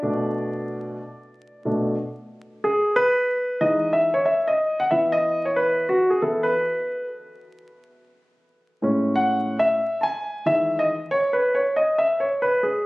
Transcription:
Already playing: D5
0.02 B2 A3 D4
1.65 B2 A3 D4
2.64 G#4
2.96 B4
3.61 E3 G#3 D#4 D#5
3.93 E5
4.14 C#5
4.25 E5
4.47 D#5
4.80 F#5
4.91 E3 B3 E4 E5
5.12 D#5
5.45 C#5
5.56 B4
5.89 F#4
6.10 G#4
6.22 E3 B3 E4 A4
6.43 B4
8.82 A2 G#3 C#4
9.16 F#5
9.59 E5
10.01 G#5 A5
10.46 D#3 E3 G#3 E5
10.79 D#5
11.11 C#5
11.33 B4
11.55 C#5
11.76 D#5
11.98 E5
12.20 C#5
12.42 B4
12.63 G#4

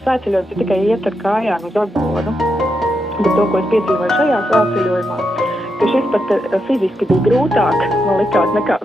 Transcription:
Already playing: D#2 D#5
0.56 F#3 F4
1.96 D#2
2.40 A#4 A#5
2.60 C5 C6
2.82 A#4 A#5
3.24 F#3 D#4 C#5 C#6
3.88 D#5 D#6
4.09 F#5 F#6
4.53 A#2 D#5 D#6
5.19 C#5 C#6
5.38 C5 C6
5.80 A#3 C#4 A#4 A#5
7.09 C2
7.51 G#4 G#5
7.72 A#4 A#5
7.91 G#4 G#5
8.33 G#3 D#4 C5 C6

